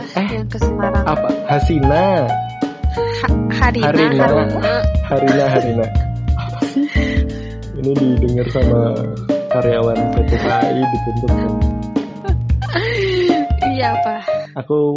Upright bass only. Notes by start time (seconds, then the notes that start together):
0.29 A#1
1.62 A#1
2.96 G#1
3.29 A#1
4.29 G#1
5.62 G#1
5.95 A#1
6.96 A1
8.28 A1
8.62 A#1
9.62 A1
10.95 A#1
12.29 A#1
13.63 G#1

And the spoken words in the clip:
itulah Eh. yang ke Semarang. apa Hasina Ha- Harina, Harina. Haruna. Harina Harina apa sih ini didengar sama karyawan PT KAI dituntut kan Iya apa? aku